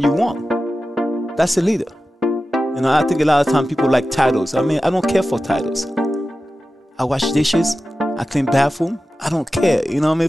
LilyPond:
\new Staff \with { instrumentName = "Synth stab" } { \time 4/4 \key d \minor \tempo 4 = 96 <bes d' f'>8. <bes d' f'>8. <bes d' f'>8 r4. <bes d' f'>16 r16 | <c' e' g'>8. <c' e' g'>16 r8 <c' e' g'>16 r16 <c' e' g'>8. <c' e' g'>16 r16 <c' e' g'>16 r8 | <bes d' g'>8. <bes d' g'>8. <bes d' g'>8 r4. <bes d' g'>16 r16 | <a d' f'>16 r8 <a d' f'>16 r8 <a d' f'>16 r4. <a d' f'>16 r8 | }